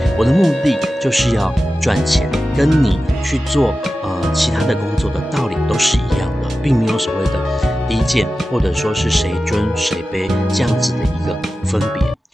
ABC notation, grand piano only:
X:1
M:4/4
L:1/16
Q:"Swing 16ths" 1/4=79
K:B
V:1 name="Grand piano"
[B,DEF]4- [B,DEF] z4 z [B,DEF]2 [A,^B,DF]4 | z2 d2 c4 A4 G F G2 | B2 z2 =A c c d f2 c4 A2 | G A B6 z6 c =d |]
V:2 name="Grand piano"
z16 | z6 [B,DE]6 z4 | [D,=A,C]16 | z6 [F,G,D]2 z8 |]